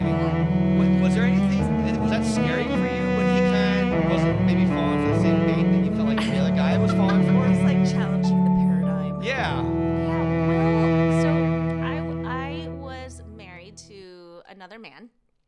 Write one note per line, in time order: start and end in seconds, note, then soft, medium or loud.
0.00 1.65 E2 soft
0.00 1.65 D3 soft
0.00 0.44 E3 medium
0.40 1.65 E3 soft
0.40 1.24 F#3 medium
1.23 1.63 G3 medium
1.59 3.95 D#2 medium
1.59 1.99 A3 medium
1.97 2.42 B2 soft
1.97 2.38 A3 medium
2.36 3.95 D#3 soft
2.36 2.68 B3 medium
2.69 2.77 C#4 medium
2.75 3.95 F#3 soft
2.75 3.94 B3 medium
3.91 6.33 C#2 medium
3.91 4.33 E3 medium
4.28 5.04 A2 soft
4.28 4.72 F#3 medium
4.66 6.34 C#4 soft
4.70 5.13 D3 medium
5.05 6.33 A2 soft
5.12 5.16 E3 medium
5.12 5.25 F#3 soft
5.24 5.49 E3 medium
5.48 5.87 F#3 medium
5.88 6.30 A3 medium
6.28 9.48 D2 soft
6.28 8.82 F#3 medium
6.70 7.24 A2 soft
7.19 9.48 D3 soft
7.69 9.48 F#3 soft
8.24 9.69 A5 soft
8.83 10.67 D5 soft
9.37 13.27 E2 soft
9.44 13.38 B2 soft
9.44 12.63 E3 medium